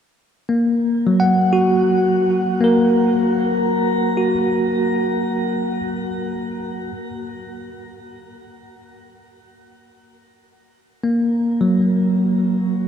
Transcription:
0, 0, Header, 1, 2, 480
1, 0, Start_track
1, 0, Tempo, 500000
1, 12358, End_track
2, 0, Start_track
2, 0, Title_t, "Tine electric piano"
2, 0, Program_c, 0, 4
2, 0, Control_c, 0, 64, 127
2, 470, Note_on_c, 0, 58, 47
2, 1024, Note_on_c, 0, 54, 50
2, 1150, Note_on_c, 0, 78, 64
2, 1175, Note_off_c, 0, 58, 0
2, 1466, Note_on_c, 0, 66, 61
2, 2501, Note_on_c, 0, 58, 55
2, 2534, Note_on_c, 0, 70, 47
2, 2648, Note_off_c, 0, 54, 0
2, 2691, Note_off_c, 0, 78, 0
2, 3005, Note_off_c, 0, 66, 0
2, 4006, Note_on_c, 0, 66, 44
2, 4050, Note_off_c, 0, 58, 0
2, 4159, Note_off_c, 0, 70, 0
2, 5564, Note_off_c, 0, 66, 0
2, 6635, Control_c, 0, 64, 0
2, 6815, Control_c, 0, 64, 127
2, 10594, Note_on_c, 0, 58, 45
2, 11144, Note_on_c, 0, 54, 44
2, 11297, Note_off_c, 0, 58, 0
2, 12358, Note_off_c, 0, 54, 0
2, 12358, End_track
0, 0, End_of_file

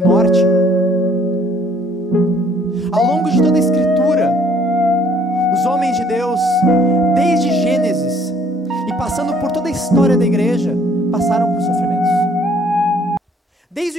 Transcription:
0, 0, Header, 1, 3, 480
1, 0, Start_track
1, 0, Tempo, 821918
1, 40, Time_signature, 4, 2, 24, 8
1, 7694, End_track
2, 0, Start_track
2, 0, Title_t, "Soft synth lead"
2, 0, Program_c, 0, 80
2, 0, Note_on_c, 0, 73, 88
2, 1485, Note_off_c, 0, 73, 0
2, 1728, Note_on_c, 0, 78, 113
2, 1948, Note_off_c, 0, 78, 0
2, 1969, Note_on_c, 0, 75, 113
2, 2450, Note_on_c, 0, 77, 113
2, 2459, Note_off_c, 0, 75, 0
2, 2931, Note_on_c, 0, 78, 121
2, 2940, Note_off_c, 0, 77, 0
2, 3893, Note_on_c, 0, 77, 105
2, 3902, Note_off_c, 0, 78, 0
2, 4367, Note_off_c, 0, 77, 0
2, 4373, Note_on_c, 0, 75, 86
2, 4823, Note_off_c, 0, 75, 0
2, 6534, Note_on_c, 0, 77, 89
2, 6778, Note_on_c, 0, 78, 101
2, 6787, Note_off_c, 0, 77, 0
2, 7249, Note_off_c, 0, 78, 0
2, 7254, Note_on_c, 0, 80, 107
2, 7694, Note_off_c, 0, 80, 0
2, 7694, End_track
3, 0, Start_track
3, 0, Title_t, "Synth keys"
3, 0, Program_c, 1, 88
3, 0, Control_c, 1, 64, 127
3, 25, Note_on_c, 1, 54, 79
3, 37, Note_on_c, 1, 58, 73
3, 47, Note_on_c, 1, 65, 72
3, 59, Note_on_c, 1, 68, 91
3, 1209, Note_off_c, 1, 54, 0
3, 1215, Note_off_c, 1, 58, 0
3, 1220, Note_off_c, 1, 65, 0
3, 1226, Note_off_c, 1, 68, 0
3, 1234, Note_on_c, 1, 54, 61
3, 1240, Note_on_c, 1, 58, 53
3, 1245, Note_on_c, 1, 53, 54
3, 1251, Note_on_c, 1, 68, 62
3, 1939, Note_off_c, 1, 54, 0
3, 1946, Note_on_c, 1, 54, 69
3, 1954, Note_on_c, 1, 59, 61
3, 1960, Note_off_c, 1, 58, 0
3, 1963, Note_off_c, 1, 53, 0
3, 1963, Note_on_c, 1, 61, 60
3, 1966, Note_off_c, 1, 68, 0
3, 1967, Control_c, 1, 64, 0
3, 1972, Note_on_c, 1, 63, 60
3, 1978, Note_on_c, 1, 70, 75
3, 2084, Control_c, 1, 64, 127
3, 3849, Note_off_c, 1, 54, 0
3, 3853, Note_off_c, 1, 59, 0
3, 3858, Note_off_c, 1, 61, 0
3, 3862, Note_off_c, 1, 63, 0
3, 3866, Note_off_c, 1, 70, 0
3, 3867, Note_on_c, 1, 54, 65
3, 3875, Note_on_c, 1, 59, 62
3, 3883, Note_on_c, 1, 61, 65
3, 3892, Note_on_c, 1, 63, 64
3, 3900, Note_on_c, 1, 71, 76
3, 5081, Note_on_c, 1, 82, 75
3, 5192, Note_off_c, 1, 82, 0
3, 5202, Note_on_c, 1, 78, 74
3, 5313, Note_off_c, 1, 78, 0
3, 5323, Note_on_c, 1, 77, 75
3, 5433, Note_off_c, 1, 77, 0
3, 5442, Note_on_c, 1, 75, 76
3, 5770, Note_off_c, 1, 54, 0
3, 5774, Note_off_c, 1, 59, 0
3, 5777, Note_off_c, 1, 75, 0
3, 5778, Note_off_c, 1, 61, 0
3, 5783, Note_off_c, 1, 63, 0
3, 5785, Note_on_c, 1, 54, 78
3, 5787, Note_off_c, 1, 71, 0
3, 5794, Note_on_c, 1, 58, 75
3, 5802, Note_on_c, 1, 61, 75
3, 5806, Control_c, 1, 64, 0
3, 5811, Note_on_c, 1, 53, 76
3, 5819, Note_on_c, 1, 68, 91
3, 5893, Control_c, 1, 64, 127
3, 7689, Note_off_c, 1, 54, 0
3, 7694, Note_off_c, 1, 53, 0
3, 7694, Note_off_c, 1, 58, 0
3, 7694, Note_off_c, 1, 61, 0
3, 7694, Note_off_c, 1, 68, 0
3, 7694, End_track
0, 0, End_of_file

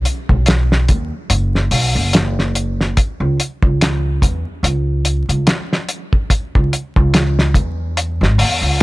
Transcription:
0, 0, Header, 1, 3, 480
1, 0, Start_track
1, 0, Key_signature, 4, "minor"
1, 0, Tempo, 833333
1, 1710, Time_signature, 4, 2, 24, 8
1, 5083, End_track
2, 0, Start_track
2, 0, Title_t, "Upright bass"
2, 0, Program_c, 0, 32
2, 170, Note_on_c, 0, 35, 93
2, 491, Note_off_c, 0, 35, 0
2, 514, Note_on_c, 0, 39, 87
2, 633, Note_off_c, 0, 39, 0
2, 748, Note_on_c, 0, 30, 94
2, 964, Note_off_c, 0, 30, 0
2, 985, Note_on_c, 0, 35, 90
2, 1109, Note_off_c, 0, 35, 0
2, 1124, Note_on_c, 0, 30, 91
2, 1688, Note_off_c, 0, 30, 0
2, 1844, Note_on_c, 0, 37, 89
2, 1936, Note_off_c, 0, 37, 0
2, 2088, Note_on_c, 0, 37, 88
2, 2410, Note_off_c, 0, 37, 0
2, 2431, Note_on_c, 0, 40, 90
2, 2552, Note_off_c, 0, 40, 0
2, 2666, Note_on_c, 0, 37, 93
2, 3019, Note_off_c, 0, 37, 0
2, 3045, Note_on_c, 0, 37, 76
2, 3136, Note_off_c, 0, 37, 0
2, 3773, Note_on_c, 0, 37, 94
2, 3860, Note_off_c, 0, 37, 0
2, 4011, Note_on_c, 0, 37, 96
2, 4332, Note_off_c, 0, 37, 0
2, 4346, Note_on_c, 0, 40, 91
2, 4728, Note_on_c, 0, 32, 89
2, 4737, Note_off_c, 0, 40, 0
2, 4827, Note_on_c, 0, 40, 104
2, 4836, Note_off_c, 0, 32, 0
2, 4950, Note_off_c, 0, 40, 0
2, 4962, Note_on_c, 0, 37, 85
2, 5083, Note_off_c, 0, 37, 0
2, 5083, End_track
3, 0, Start_track
3, 0, Title_t, "Drums"
3, 30, Note_on_c, 9, 42, 58
3, 88, Note_off_c, 9, 42, 0
3, 169, Note_on_c, 9, 36, 83
3, 227, Note_off_c, 9, 36, 0
3, 265, Note_on_c, 9, 42, 84
3, 279, Note_on_c, 9, 38, 103
3, 323, Note_off_c, 9, 42, 0
3, 336, Note_off_c, 9, 38, 0
3, 414, Note_on_c, 9, 38, 52
3, 472, Note_off_c, 9, 38, 0
3, 509, Note_on_c, 9, 42, 57
3, 512, Note_on_c, 9, 36, 90
3, 567, Note_off_c, 9, 42, 0
3, 569, Note_off_c, 9, 36, 0
3, 747, Note_on_c, 9, 42, 80
3, 805, Note_off_c, 9, 42, 0
3, 895, Note_on_c, 9, 38, 31
3, 952, Note_off_c, 9, 38, 0
3, 986, Note_on_c, 9, 46, 85
3, 1043, Note_off_c, 9, 46, 0
3, 1229, Note_on_c, 9, 42, 80
3, 1238, Note_on_c, 9, 38, 98
3, 1286, Note_off_c, 9, 42, 0
3, 1295, Note_off_c, 9, 38, 0
3, 1376, Note_on_c, 9, 38, 34
3, 1434, Note_off_c, 9, 38, 0
3, 1471, Note_on_c, 9, 42, 64
3, 1528, Note_off_c, 9, 42, 0
3, 1616, Note_on_c, 9, 38, 33
3, 1673, Note_off_c, 9, 38, 0
3, 1711, Note_on_c, 9, 42, 73
3, 1712, Note_on_c, 9, 36, 92
3, 1768, Note_off_c, 9, 42, 0
3, 1770, Note_off_c, 9, 36, 0
3, 1957, Note_on_c, 9, 42, 61
3, 2014, Note_off_c, 9, 42, 0
3, 2088, Note_on_c, 9, 36, 92
3, 2146, Note_off_c, 9, 36, 0
3, 2197, Note_on_c, 9, 42, 86
3, 2203, Note_on_c, 9, 38, 108
3, 2255, Note_off_c, 9, 42, 0
3, 2261, Note_off_c, 9, 38, 0
3, 2431, Note_on_c, 9, 36, 95
3, 2434, Note_on_c, 9, 42, 66
3, 2489, Note_off_c, 9, 36, 0
3, 2492, Note_off_c, 9, 42, 0
3, 2673, Note_on_c, 9, 42, 76
3, 2731, Note_off_c, 9, 42, 0
3, 2908, Note_on_c, 9, 42, 64
3, 2966, Note_off_c, 9, 42, 0
3, 3049, Note_on_c, 9, 42, 37
3, 3107, Note_off_c, 9, 42, 0
3, 3150, Note_on_c, 9, 42, 70
3, 3154, Note_on_c, 9, 38, 112
3, 3207, Note_off_c, 9, 42, 0
3, 3212, Note_off_c, 9, 38, 0
3, 3298, Note_on_c, 9, 38, 41
3, 3356, Note_off_c, 9, 38, 0
3, 3390, Note_on_c, 9, 42, 67
3, 3448, Note_off_c, 9, 42, 0
3, 3529, Note_on_c, 9, 36, 93
3, 3587, Note_off_c, 9, 36, 0
3, 3629, Note_on_c, 9, 36, 92
3, 3631, Note_on_c, 9, 42, 85
3, 3686, Note_off_c, 9, 36, 0
3, 3688, Note_off_c, 9, 42, 0
3, 3774, Note_on_c, 9, 36, 93
3, 3832, Note_off_c, 9, 36, 0
3, 3876, Note_on_c, 9, 42, 68
3, 3934, Note_off_c, 9, 42, 0
3, 4011, Note_on_c, 9, 36, 98
3, 4068, Note_off_c, 9, 36, 0
3, 4111, Note_on_c, 9, 42, 86
3, 4116, Note_on_c, 9, 38, 108
3, 4169, Note_off_c, 9, 42, 0
3, 4174, Note_off_c, 9, 38, 0
3, 4256, Note_on_c, 9, 38, 49
3, 4313, Note_off_c, 9, 38, 0
3, 4346, Note_on_c, 9, 36, 83
3, 4349, Note_on_c, 9, 42, 59
3, 4403, Note_off_c, 9, 36, 0
3, 4406, Note_off_c, 9, 42, 0
3, 4591, Note_on_c, 9, 42, 80
3, 4649, Note_off_c, 9, 42, 0
3, 4740, Note_on_c, 9, 38, 41
3, 4798, Note_off_c, 9, 38, 0
3, 4832, Note_on_c, 9, 46, 76
3, 4890, Note_off_c, 9, 46, 0
3, 5083, End_track
0, 0, End_of_file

